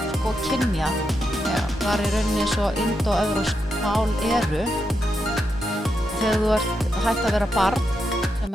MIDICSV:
0, 0, Header, 1, 6, 480
1, 0, Start_track
1, 0, Key_signature, -4, "major"
1, 0, Tempo, 476190
1, 141, Time_signature, 4, 2, 24, 8
1, 8542, End_track
2, 0, Start_track
2, 0, Title_t, "Digital synth lead"
2, 0, Program_c, 0, 84
2, 140, Note_on_c, 0, 84, 90
2, 472, Note_off_c, 0, 84, 0
2, 500, Note_on_c, 0, 84, 101
2, 658, Note_off_c, 0, 84, 0
2, 861, Note_on_c, 0, 82, 109
2, 1018, Note_off_c, 0, 82, 0
2, 1221, Note_on_c, 0, 87, 111
2, 1425, Note_off_c, 0, 87, 0
2, 1461, Note_on_c, 0, 89, 101
2, 1618, Note_off_c, 0, 89, 0
2, 1821, Note_on_c, 0, 89, 86
2, 1978, Note_off_c, 0, 89, 0
2, 2061, Note_on_c, 0, 84, 87
2, 2392, Note_off_c, 0, 84, 0
2, 2422, Note_on_c, 0, 84, 103
2, 2579, Note_off_c, 0, 84, 0
2, 2781, Note_on_c, 0, 82, 106
2, 2938, Note_off_c, 0, 82, 0
2, 3141, Note_on_c, 0, 87, 108
2, 3345, Note_off_c, 0, 87, 0
2, 3380, Note_on_c, 0, 89, 104
2, 3538, Note_off_c, 0, 89, 0
2, 3740, Note_on_c, 0, 89, 88
2, 3898, Note_off_c, 0, 89, 0
2, 3980, Note_on_c, 0, 84, 90
2, 4312, Note_off_c, 0, 84, 0
2, 4339, Note_on_c, 0, 84, 104
2, 4498, Note_off_c, 0, 84, 0
2, 4700, Note_on_c, 0, 82, 109
2, 4858, Note_off_c, 0, 82, 0
2, 5059, Note_on_c, 0, 87, 109
2, 5264, Note_off_c, 0, 87, 0
2, 5300, Note_on_c, 0, 89, 104
2, 5458, Note_off_c, 0, 89, 0
2, 5659, Note_on_c, 0, 89, 84
2, 5817, Note_off_c, 0, 89, 0
2, 5899, Note_on_c, 0, 85, 90
2, 6231, Note_off_c, 0, 85, 0
2, 6260, Note_on_c, 0, 85, 103
2, 6418, Note_off_c, 0, 85, 0
2, 6620, Note_on_c, 0, 84, 108
2, 6778, Note_off_c, 0, 84, 0
2, 6980, Note_on_c, 0, 87, 110
2, 7184, Note_off_c, 0, 87, 0
2, 7220, Note_on_c, 0, 89, 106
2, 7378, Note_off_c, 0, 89, 0
2, 7580, Note_on_c, 0, 89, 89
2, 7738, Note_off_c, 0, 89, 0
2, 7820, Note_on_c, 0, 85, 89
2, 8152, Note_off_c, 0, 85, 0
2, 8180, Note_on_c, 0, 85, 100
2, 8338, Note_off_c, 0, 85, 0
2, 8542, End_track
3, 0, Start_track
3, 0, Title_t, "Supersaw synth"
3, 0, Program_c, 1, 81
3, 141, Note_on_c, 1, 63, 86
3, 141, Note_on_c, 1, 67, 77
3, 141, Note_on_c, 1, 72, 95
3, 472, Note_off_c, 1, 63, 0
3, 472, Note_off_c, 1, 67, 0
3, 472, Note_off_c, 1, 72, 0
3, 501, Note_on_c, 1, 63, 90
3, 501, Note_on_c, 1, 67, 83
3, 501, Note_on_c, 1, 72, 101
3, 658, Note_off_c, 1, 63, 0
3, 658, Note_off_c, 1, 67, 0
3, 659, Note_off_c, 1, 72, 0
3, 861, Note_on_c, 1, 67, 91
3, 861, Note_on_c, 1, 70, 109
3, 862, Note_on_c, 1, 63, 103
3, 1018, Note_off_c, 1, 67, 0
3, 1018, Note_off_c, 1, 70, 0
3, 1019, Note_off_c, 1, 63, 0
3, 1221, Note_on_c, 1, 63, 96
3, 1221, Note_on_c, 1, 67, 91
3, 1221, Note_on_c, 1, 75, 107
3, 1425, Note_off_c, 1, 63, 0
3, 1425, Note_off_c, 1, 67, 0
3, 1425, Note_off_c, 1, 75, 0
3, 1461, Note_on_c, 1, 63, 96
3, 1462, Note_on_c, 1, 67, 85
3, 1462, Note_on_c, 1, 77, 106
3, 1619, Note_off_c, 1, 63, 0
3, 1619, Note_off_c, 1, 67, 0
3, 1619, Note_off_c, 1, 77, 0
3, 1822, Note_on_c, 1, 63, 77
3, 1822, Note_on_c, 1, 67, 72
3, 1822, Note_on_c, 1, 77, 87
3, 1979, Note_off_c, 1, 63, 0
3, 1979, Note_off_c, 1, 67, 0
3, 1979, Note_off_c, 1, 77, 0
3, 2062, Note_on_c, 1, 63, 82
3, 2062, Note_on_c, 1, 68, 75
3, 2062, Note_on_c, 1, 72, 91
3, 2393, Note_off_c, 1, 63, 0
3, 2393, Note_off_c, 1, 68, 0
3, 2393, Note_off_c, 1, 72, 0
3, 2422, Note_on_c, 1, 63, 93
3, 2422, Note_on_c, 1, 68, 83
3, 2422, Note_on_c, 1, 72, 101
3, 2579, Note_off_c, 1, 63, 0
3, 2579, Note_off_c, 1, 68, 0
3, 2579, Note_off_c, 1, 72, 0
3, 2782, Note_on_c, 1, 63, 98
3, 2782, Note_on_c, 1, 68, 90
3, 2782, Note_on_c, 1, 70, 110
3, 2939, Note_off_c, 1, 63, 0
3, 2939, Note_off_c, 1, 68, 0
3, 2939, Note_off_c, 1, 70, 0
3, 3142, Note_on_c, 1, 63, 100
3, 3142, Note_on_c, 1, 68, 88
3, 3142, Note_on_c, 1, 75, 111
3, 3345, Note_off_c, 1, 63, 0
3, 3345, Note_off_c, 1, 68, 0
3, 3345, Note_off_c, 1, 75, 0
3, 3381, Note_on_c, 1, 63, 91
3, 3381, Note_on_c, 1, 68, 85
3, 3381, Note_on_c, 1, 77, 101
3, 3538, Note_off_c, 1, 63, 0
3, 3538, Note_off_c, 1, 68, 0
3, 3538, Note_off_c, 1, 77, 0
3, 3741, Note_on_c, 1, 63, 80
3, 3741, Note_on_c, 1, 68, 75
3, 3741, Note_on_c, 1, 77, 85
3, 3898, Note_off_c, 1, 63, 0
3, 3898, Note_off_c, 1, 77, 0
3, 3899, Note_off_c, 1, 68, 0
3, 3980, Note_on_c, 1, 63, 82
3, 3980, Note_on_c, 1, 68, 77
3, 3980, Note_on_c, 1, 72, 95
3, 4312, Note_off_c, 1, 63, 0
3, 4312, Note_off_c, 1, 68, 0
3, 4312, Note_off_c, 1, 72, 0
3, 4340, Note_on_c, 1, 63, 90
3, 4341, Note_on_c, 1, 68, 84
3, 4341, Note_on_c, 1, 72, 102
3, 4498, Note_off_c, 1, 63, 0
3, 4498, Note_off_c, 1, 68, 0
3, 4498, Note_off_c, 1, 72, 0
3, 4700, Note_on_c, 1, 63, 99
3, 4700, Note_on_c, 1, 68, 92
3, 4700, Note_on_c, 1, 70, 108
3, 4858, Note_off_c, 1, 63, 0
3, 4858, Note_off_c, 1, 68, 0
3, 4858, Note_off_c, 1, 70, 0
3, 5060, Note_on_c, 1, 63, 99
3, 5060, Note_on_c, 1, 68, 89
3, 5060, Note_on_c, 1, 75, 108
3, 5264, Note_off_c, 1, 63, 0
3, 5264, Note_off_c, 1, 68, 0
3, 5264, Note_off_c, 1, 75, 0
3, 5299, Note_on_c, 1, 63, 92
3, 5299, Note_on_c, 1, 68, 87
3, 5299, Note_on_c, 1, 77, 104
3, 5458, Note_off_c, 1, 63, 0
3, 5458, Note_off_c, 1, 68, 0
3, 5458, Note_off_c, 1, 77, 0
3, 5659, Note_on_c, 1, 63, 78
3, 5659, Note_on_c, 1, 68, 73
3, 5659, Note_on_c, 1, 77, 84
3, 5817, Note_off_c, 1, 77, 0
3, 5818, Note_off_c, 1, 63, 0
3, 5818, Note_off_c, 1, 68, 0
3, 5899, Note_on_c, 1, 65, 82
3, 5899, Note_on_c, 1, 70, 74
3, 5899, Note_on_c, 1, 73, 90
3, 6231, Note_off_c, 1, 65, 0
3, 6231, Note_off_c, 1, 70, 0
3, 6231, Note_off_c, 1, 73, 0
3, 6260, Note_on_c, 1, 65, 93
3, 6260, Note_on_c, 1, 70, 87
3, 6260, Note_on_c, 1, 73, 104
3, 6418, Note_off_c, 1, 65, 0
3, 6418, Note_off_c, 1, 70, 0
3, 6418, Note_off_c, 1, 73, 0
3, 6620, Note_on_c, 1, 65, 98
3, 6620, Note_on_c, 1, 70, 89
3, 6620, Note_on_c, 1, 72, 109
3, 6778, Note_off_c, 1, 65, 0
3, 6778, Note_off_c, 1, 70, 0
3, 6778, Note_off_c, 1, 72, 0
3, 6980, Note_on_c, 1, 65, 102
3, 6980, Note_on_c, 1, 70, 92
3, 6980, Note_on_c, 1, 75, 110
3, 7184, Note_off_c, 1, 65, 0
3, 7184, Note_off_c, 1, 70, 0
3, 7184, Note_off_c, 1, 75, 0
3, 7220, Note_on_c, 1, 65, 93
3, 7220, Note_on_c, 1, 70, 89
3, 7220, Note_on_c, 1, 77, 104
3, 7378, Note_off_c, 1, 65, 0
3, 7378, Note_off_c, 1, 70, 0
3, 7378, Note_off_c, 1, 77, 0
3, 7580, Note_on_c, 1, 77, 85
3, 7581, Note_on_c, 1, 65, 78
3, 7581, Note_on_c, 1, 70, 73
3, 7738, Note_off_c, 1, 65, 0
3, 7738, Note_off_c, 1, 70, 0
3, 7738, Note_off_c, 1, 77, 0
3, 7820, Note_on_c, 1, 70, 75
3, 7820, Note_on_c, 1, 73, 89
3, 7821, Note_on_c, 1, 65, 85
3, 8152, Note_off_c, 1, 65, 0
3, 8152, Note_off_c, 1, 70, 0
3, 8152, Note_off_c, 1, 73, 0
3, 8181, Note_on_c, 1, 65, 93
3, 8181, Note_on_c, 1, 70, 87
3, 8181, Note_on_c, 1, 73, 102
3, 8338, Note_off_c, 1, 65, 0
3, 8338, Note_off_c, 1, 70, 0
3, 8338, Note_off_c, 1, 73, 0
3, 8542, End_track
4, 0, Start_track
4, 0, Title_t, "Analog synth pad"
4, 0, Program_c, 2, 89
4, 0, Note_on_c, 2, 48, 82
4, 0, Note_on_c, 2, 51, 77
4, 0, Note_on_c, 2, 55, 78
4, 0, Note_on_c, 2, 63, 77
4, 0, Note_on_c, 2, 67, 93
4, 2021, Note_off_c, 2, 48, 0
4, 2022, Note_off_c, 2, 51, 0
4, 2022, Note_off_c, 2, 55, 0
4, 2022, Note_off_c, 2, 63, 0
4, 2022, Note_off_c, 2, 67, 0
4, 2062, Note_on_c, 2, 48, 85
4, 2062, Note_on_c, 2, 56, 74
4, 2062, Note_on_c, 2, 68, 92
4, 2063, Note_on_c, 2, 51, 76
4, 2063, Note_on_c, 2, 63, 77
4, 5863, Note_off_c, 2, 48, 0
4, 5863, Note_off_c, 2, 51, 0
4, 5863, Note_off_c, 2, 56, 0
4, 5863, Note_off_c, 2, 63, 0
4, 5863, Note_off_c, 2, 68, 0
4, 5899, Note_on_c, 2, 49, 83
4, 5900, Note_on_c, 2, 53, 77
4, 5900, Note_on_c, 2, 58, 78
4, 5900, Note_on_c, 2, 65, 74
4, 5900, Note_on_c, 2, 70, 92
4, 7801, Note_off_c, 2, 70, 0
4, 8542, Note_off_c, 2, 49, 0
4, 8542, Note_off_c, 2, 53, 0
4, 8542, Note_off_c, 2, 58, 0
4, 8542, Note_off_c, 2, 65, 0
4, 8542, End_track
5, 0, Start_track
5, 0, Title_t, "Detuned saw bass"
5, 0, Program_c, 3, 39
5, 0, Note_on_c, 3, 36, 99
5, 117, Note_off_c, 3, 36, 0
5, 140, Note_on_c, 3, 36, 98
5, 476, Note_off_c, 3, 36, 0
5, 501, Note_on_c, 3, 36, 90
5, 837, Note_off_c, 3, 36, 0
5, 862, Note_on_c, 3, 36, 96
5, 1197, Note_off_c, 3, 36, 0
5, 1221, Note_on_c, 3, 36, 101
5, 1437, Note_off_c, 3, 36, 0
5, 1461, Note_on_c, 3, 36, 100
5, 1797, Note_off_c, 3, 36, 0
5, 1821, Note_on_c, 3, 36, 94
5, 2037, Note_off_c, 3, 36, 0
5, 2061, Note_on_c, 3, 32, 99
5, 2397, Note_off_c, 3, 32, 0
5, 2420, Note_on_c, 3, 32, 93
5, 2756, Note_off_c, 3, 32, 0
5, 2781, Note_on_c, 3, 32, 101
5, 3117, Note_off_c, 3, 32, 0
5, 3141, Note_on_c, 3, 32, 98
5, 3357, Note_off_c, 3, 32, 0
5, 3380, Note_on_c, 3, 32, 99
5, 3717, Note_off_c, 3, 32, 0
5, 3741, Note_on_c, 3, 32, 99
5, 3957, Note_off_c, 3, 32, 0
5, 3980, Note_on_c, 3, 32, 98
5, 4317, Note_off_c, 3, 32, 0
5, 4340, Note_on_c, 3, 32, 91
5, 4677, Note_off_c, 3, 32, 0
5, 4700, Note_on_c, 3, 32, 102
5, 5036, Note_off_c, 3, 32, 0
5, 5060, Note_on_c, 3, 32, 97
5, 5276, Note_off_c, 3, 32, 0
5, 5299, Note_on_c, 3, 32, 100
5, 5636, Note_off_c, 3, 32, 0
5, 5659, Note_on_c, 3, 44, 95
5, 5876, Note_off_c, 3, 44, 0
5, 5900, Note_on_c, 3, 34, 102
5, 6236, Note_off_c, 3, 34, 0
5, 6260, Note_on_c, 3, 34, 93
5, 6596, Note_off_c, 3, 34, 0
5, 6620, Note_on_c, 3, 34, 97
5, 6956, Note_off_c, 3, 34, 0
5, 6980, Note_on_c, 3, 34, 99
5, 7197, Note_off_c, 3, 34, 0
5, 7220, Note_on_c, 3, 34, 97
5, 7557, Note_off_c, 3, 34, 0
5, 7580, Note_on_c, 3, 34, 98
5, 7796, Note_off_c, 3, 34, 0
5, 7820, Note_on_c, 3, 34, 101
5, 8156, Note_off_c, 3, 34, 0
5, 8180, Note_on_c, 3, 34, 92
5, 8516, Note_off_c, 3, 34, 0
5, 8542, End_track
6, 0, Start_track
6, 0, Title_t, "Drums"
6, 21, Note_on_c, 9, 42, 42
6, 122, Note_off_c, 9, 42, 0
6, 140, Note_on_c, 9, 36, 115
6, 141, Note_on_c, 9, 42, 103
6, 141, Note_on_c, 9, 51, 72
6, 241, Note_off_c, 9, 36, 0
6, 241, Note_off_c, 9, 42, 0
6, 241, Note_off_c, 9, 51, 0
6, 261, Note_on_c, 9, 42, 43
6, 362, Note_off_c, 9, 42, 0
6, 381, Note_on_c, 9, 46, 107
6, 482, Note_off_c, 9, 46, 0
6, 501, Note_on_c, 9, 26, 65
6, 501, Note_on_c, 9, 42, 43
6, 602, Note_off_c, 9, 26, 0
6, 602, Note_off_c, 9, 42, 0
6, 620, Note_on_c, 9, 36, 119
6, 621, Note_on_c, 9, 42, 101
6, 621, Note_on_c, 9, 51, 71
6, 622, Note_on_c, 9, 39, 122
6, 721, Note_off_c, 9, 36, 0
6, 722, Note_off_c, 9, 42, 0
6, 722, Note_off_c, 9, 51, 0
6, 723, Note_off_c, 9, 39, 0
6, 741, Note_on_c, 9, 42, 44
6, 842, Note_off_c, 9, 42, 0
6, 861, Note_on_c, 9, 46, 103
6, 962, Note_off_c, 9, 46, 0
6, 981, Note_on_c, 9, 42, 43
6, 1082, Note_off_c, 9, 42, 0
6, 1100, Note_on_c, 9, 36, 120
6, 1102, Note_on_c, 9, 38, 64
6, 1102, Note_on_c, 9, 42, 99
6, 1102, Note_on_c, 9, 51, 70
6, 1201, Note_off_c, 9, 36, 0
6, 1203, Note_off_c, 9, 38, 0
6, 1203, Note_off_c, 9, 42, 0
6, 1203, Note_off_c, 9, 51, 0
6, 1222, Note_on_c, 9, 38, 60
6, 1222, Note_on_c, 9, 42, 44
6, 1323, Note_off_c, 9, 38, 0
6, 1323, Note_off_c, 9, 42, 0
6, 1342, Note_on_c, 9, 38, 75
6, 1342, Note_on_c, 9, 46, 102
6, 1443, Note_off_c, 9, 38, 0
6, 1443, Note_off_c, 9, 46, 0
6, 1462, Note_on_c, 9, 38, 69
6, 1462, Note_on_c, 9, 42, 43
6, 1563, Note_off_c, 9, 38, 0
6, 1563, Note_off_c, 9, 42, 0
6, 1581, Note_on_c, 9, 36, 119
6, 1582, Note_on_c, 9, 38, 86
6, 1582, Note_on_c, 9, 39, 121
6, 1582, Note_on_c, 9, 42, 97
6, 1582, Note_on_c, 9, 51, 71
6, 1682, Note_off_c, 9, 36, 0
6, 1683, Note_off_c, 9, 38, 0
6, 1683, Note_off_c, 9, 39, 0
6, 1683, Note_off_c, 9, 42, 0
6, 1683, Note_off_c, 9, 51, 0
6, 1702, Note_on_c, 9, 38, 77
6, 1702, Note_on_c, 9, 42, 41
6, 1802, Note_off_c, 9, 38, 0
6, 1802, Note_off_c, 9, 42, 0
6, 1822, Note_on_c, 9, 38, 102
6, 1822, Note_on_c, 9, 46, 103
6, 1923, Note_off_c, 9, 38, 0
6, 1923, Note_off_c, 9, 46, 0
6, 1942, Note_on_c, 9, 38, 94
6, 1942, Note_on_c, 9, 46, 61
6, 2043, Note_off_c, 9, 38, 0
6, 2043, Note_off_c, 9, 46, 0
6, 2061, Note_on_c, 9, 36, 117
6, 2062, Note_on_c, 9, 42, 103
6, 2062, Note_on_c, 9, 49, 112
6, 2062, Note_on_c, 9, 51, 70
6, 2162, Note_off_c, 9, 36, 0
6, 2163, Note_off_c, 9, 42, 0
6, 2163, Note_off_c, 9, 49, 0
6, 2163, Note_off_c, 9, 51, 0
6, 2182, Note_on_c, 9, 42, 42
6, 2283, Note_off_c, 9, 42, 0
6, 2302, Note_on_c, 9, 46, 109
6, 2403, Note_off_c, 9, 46, 0
6, 2422, Note_on_c, 9, 26, 64
6, 2422, Note_on_c, 9, 42, 43
6, 2522, Note_off_c, 9, 26, 0
6, 2522, Note_off_c, 9, 42, 0
6, 2541, Note_on_c, 9, 36, 117
6, 2542, Note_on_c, 9, 39, 126
6, 2542, Note_on_c, 9, 42, 97
6, 2542, Note_on_c, 9, 51, 66
6, 2641, Note_off_c, 9, 36, 0
6, 2642, Note_off_c, 9, 42, 0
6, 2642, Note_off_c, 9, 51, 0
6, 2643, Note_off_c, 9, 39, 0
6, 2662, Note_on_c, 9, 42, 44
6, 2763, Note_off_c, 9, 42, 0
6, 2783, Note_on_c, 9, 46, 107
6, 2883, Note_off_c, 9, 46, 0
6, 2903, Note_on_c, 9, 42, 43
6, 3003, Note_off_c, 9, 42, 0
6, 3021, Note_on_c, 9, 36, 122
6, 3022, Note_on_c, 9, 42, 99
6, 3022, Note_on_c, 9, 51, 68
6, 3121, Note_off_c, 9, 36, 0
6, 3123, Note_off_c, 9, 42, 0
6, 3123, Note_off_c, 9, 51, 0
6, 3142, Note_on_c, 9, 42, 44
6, 3242, Note_off_c, 9, 42, 0
6, 3261, Note_on_c, 9, 46, 106
6, 3362, Note_off_c, 9, 46, 0
6, 3381, Note_on_c, 9, 42, 42
6, 3482, Note_off_c, 9, 42, 0
6, 3500, Note_on_c, 9, 36, 122
6, 3501, Note_on_c, 9, 46, 64
6, 3501, Note_on_c, 9, 51, 67
6, 3502, Note_on_c, 9, 39, 127
6, 3601, Note_off_c, 9, 36, 0
6, 3602, Note_off_c, 9, 39, 0
6, 3602, Note_off_c, 9, 46, 0
6, 3602, Note_off_c, 9, 51, 0
6, 3621, Note_on_c, 9, 42, 40
6, 3722, Note_off_c, 9, 42, 0
6, 3741, Note_on_c, 9, 26, 64
6, 3741, Note_on_c, 9, 46, 110
6, 3842, Note_off_c, 9, 26, 0
6, 3842, Note_off_c, 9, 46, 0
6, 3861, Note_on_c, 9, 42, 43
6, 3962, Note_off_c, 9, 42, 0
6, 3980, Note_on_c, 9, 36, 122
6, 3980, Note_on_c, 9, 42, 97
6, 3980, Note_on_c, 9, 51, 68
6, 4081, Note_off_c, 9, 36, 0
6, 4081, Note_off_c, 9, 42, 0
6, 4081, Note_off_c, 9, 51, 0
6, 4101, Note_on_c, 9, 42, 41
6, 4202, Note_off_c, 9, 42, 0
6, 4221, Note_on_c, 9, 46, 110
6, 4321, Note_off_c, 9, 46, 0
6, 4340, Note_on_c, 9, 26, 65
6, 4340, Note_on_c, 9, 42, 41
6, 4441, Note_off_c, 9, 26, 0
6, 4441, Note_off_c, 9, 42, 0
6, 4460, Note_on_c, 9, 36, 122
6, 4460, Note_on_c, 9, 42, 92
6, 4460, Note_on_c, 9, 51, 67
6, 4461, Note_on_c, 9, 39, 125
6, 4561, Note_off_c, 9, 36, 0
6, 4561, Note_off_c, 9, 42, 0
6, 4561, Note_off_c, 9, 51, 0
6, 4562, Note_off_c, 9, 39, 0
6, 4580, Note_on_c, 9, 42, 41
6, 4681, Note_off_c, 9, 42, 0
6, 4699, Note_on_c, 9, 46, 111
6, 4800, Note_off_c, 9, 46, 0
6, 4820, Note_on_c, 9, 42, 41
6, 4921, Note_off_c, 9, 42, 0
6, 4939, Note_on_c, 9, 36, 125
6, 4939, Note_on_c, 9, 42, 98
6, 4939, Note_on_c, 9, 51, 66
6, 5040, Note_off_c, 9, 36, 0
6, 5040, Note_off_c, 9, 42, 0
6, 5040, Note_off_c, 9, 51, 0
6, 5059, Note_on_c, 9, 42, 43
6, 5060, Note_on_c, 9, 39, 41
6, 5160, Note_off_c, 9, 42, 0
6, 5161, Note_off_c, 9, 39, 0
6, 5179, Note_on_c, 9, 46, 112
6, 5280, Note_off_c, 9, 46, 0
6, 5299, Note_on_c, 9, 42, 41
6, 5400, Note_off_c, 9, 42, 0
6, 5419, Note_on_c, 9, 36, 126
6, 5419, Note_on_c, 9, 42, 97
6, 5419, Note_on_c, 9, 51, 67
6, 5420, Note_on_c, 9, 39, 127
6, 5520, Note_off_c, 9, 36, 0
6, 5520, Note_off_c, 9, 42, 0
6, 5520, Note_off_c, 9, 51, 0
6, 5521, Note_off_c, 9, 39, 0
6, 5539, Note_on_c, 9, 42, 38
6, 5640, Note_off_c, 9, 42, 0
6, 5659, Note_on_c, 9, 46, 113
6, 5760, Note_off_c, 9, 46, 0
6, 5779, Note_on_c, 9, 46, 66
6, 5880, Note_off_c, 9, 46, 0
6, 5899, Note_on_c, 9, 36, 126
6, 5899, Note_on_c, 9, 42, 94
6, 5899, Note_on_c, 9, 51, 66
6, 6000, Note_off_c, 9, 36, 0
6, 6000, Note_off_c, 9, 42, 0
6, 6000, Note_off_c, 9, 51, 0
6, 6020, Note_on_c, 9, 42, 39
6, 6120, Note_off_c, 9, 42, 0
6, 6140, Note_on_c, 9, 46, 114
6, 6240, Note_off_c, 9, 46, 0
6, 6260, Note_on_c, 9, 26, 66
6, 6260, Note_on_c, 9, 42, 40
6, 6361, Note_off_c, 9, 26, 0
6, 6361, Note_off_c, 9, 42, 0
6, 6380, Note_on_c, 9, 36, 127
6, 6380, Note_on_c, 9, 42, 89
6, 6380, Note_on_c, 9, 51, 65
6, 6381, Note_on_c, 9, 39, 125
6, 6480, Note_off_c, 9, 36, 0
6, 6481, Note_off_c, 9, 42, 0
6, 6481, Note_off_c, 9, 51, 0
6, 6482, Note_off_c, 9, 39, 0
6, 6500, Note_on_c, 9, 42, 42
6, 6601, Note_off_c, 9, 42, 0
6, 6620, Note_on_c, 9, 46, 113
6, 6721, Note_off_c, 9, 46, 0
6, 6740, Note_on_c, 9, 42, 40
6, 6841, Note_off_c, 9, 42, 0
6, 6860, Note_on_c, 9, 36, 127
6, 6860, Note_on_c, 9, 42, 94
6, 6860, Note_on_c, 9, 51, 66
6, 6960, Note_off_c, 9, 36, 0
6, 6961, Note_off_c, 9, 42, 0
6, 6961, Note_off_c, 9, 51, 0
6, 6980, Note_on_c, 9, 42, 41
6, 7081, Note_off_c, 9, 42, 0
6, 7100, Note_on_c, 9, 46, 113
6, 7201, Note_off_c, 9, 46, 0
6, 7221, Note_on_c, 9, 42, 39
6, 7322, Note_off_c, 9, 42, 0
6, 7340, Note_on_c, 9, 36, 127
6, 7341, Note_on_c, 9, 39, 124
6, 7341, Note_on_c, 9, 46, 65
6, 7341, Note_on_c, 9, 51, 65
6, 7441, Note_off_c, 9, 36, 0
6, 7442, Note_off_c, 9, 39, 0
6, 7442, Note_off_c, 9, 46, 0
6, 7442, Note_off_c, 9, 51, 0
6, 7461, Note_on_c, 9, 42, 37
6, 7562, Note_off_c, 9, 42, 0
6, 7581, Note_on_c, 9, 26, 65
6, 7581, Note_on_c, 9, 46, 110
6, 7682, Note_off_c, 9, 26, 0
6, 7682, Note_off_c, 9, 46, 0
6, 7701, Note_on_c, 9, 42, 39
6, 7802, Note_off_c, 9, 42, 0
6, 7820, Note_on_c, 9, 36, 122
6, 7821, Note_on_c, 9, 42, 91
6, 7821, Note_on_c, 9, 51, 66
6, 7921, Note_off_c, 9, 36, 0
6, 7922, Note_off_c, 9, 42, 0
6, 7922, Note_off_c, 9, 51, 0
6, 7941, Note_on_c, 9, 42, 38
6, 8042, Note_off_c, 9, 42, 0
6, 8061, Note_on_c, 9, 46, 110
6, 8162, Note_off_c, 9, 46, 0
6, 8181, Note_on_c, 9, 26, 71
6, 8181, Note_on_c, 9, 42, 39
6, 8282, Note_off_c, 9, 26, 0
6, 8282, Note_off_c, 9, 42, 0
6, 8300, Note_on_c, 9, 36, 127
6, 8301, Note_on_c, 9, 42, 90
6, 8301, Note_on_c, 9, 51, 65
6, 8302, Note_on_c, 9, 39, 119
6, 8401, Note_off_c, 9, 36, 0
6, 8402, Note_off_c, 9, 42, 0
6, 8402, Note_off_c, 9, 51, 0
6, 8403, Note_off_c, 9, 39, 0
6, 8421, Note_on_c, 9, 42, 40
6, 8522, Note_off_c, 9, 42, 0
6, 8542, End_track
0, 0, End_of_file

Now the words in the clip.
sko kynjað já bara í rauninni svo indo-evrósk mál eru Mhm. að þegar þú ert hætt að vera barn sem